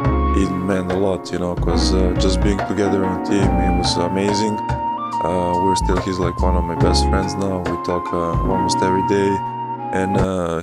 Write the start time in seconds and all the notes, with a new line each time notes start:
Already playing: C#6
0.00 C#3
0.04 C#2 C4, cajon bass
0.08 D#4
0.13 F4
0.47 cajon slap
0.48 cajon slap
0.90 cajon slap
1.32 cajon slap
1.57 G#1, cajon bass
1.69 B3
1.73 B1 A#3, cajon slap
1.77 C#4
1.82 D#4
2.16 A#1 C#5, cajon bass
2.42 cajon bass
2.59 F5, cajon slap
2.86 A#3 D#4 F#5
3.02 C#4 F#4 A#5, cajon slap
3.28 A#3 D#4
3.38 A#2
3.42 A#1 A3 G5, cajon bass, maracas
3.47 C4
3.51 D4
3.85 A5, cajon bass, cajon slap, high woodblock, maracas
4.23 A5
4.28 A#5, cajon slap, maracas
4.69 cajon bass, high woodblock, maracas
4.96 D6, cajon slap
5.12 A#5, cajon slap, maracas
5.52 cajon slap, maracas
5.80 A1 A5, cajon slap
5.92 D6, maracas
5.97 C6, cajon slap
6.22 cajon bass
6.38 C2 A5, cajon slap, maracas
6.76 C#3
6.80 C#2 C4 G#5, cajon bass, maracas
6.85 D#4
6.89 F4
7.22 cajon slap, high woodblock, maracas
7.24 cajon slap
7.65 C6, cajon slap, maracas
7.90 high woodblock
8.06 cajon slap, high woodblock, maracas
8.33 G#1, cajon bass
8.45 B2
8.49 A#3 A#5
8.53 C#4
8.58 D#4
9.78 G#5
10.14 A#2
10.18 A#1 A3 A5, cajon bass, maracas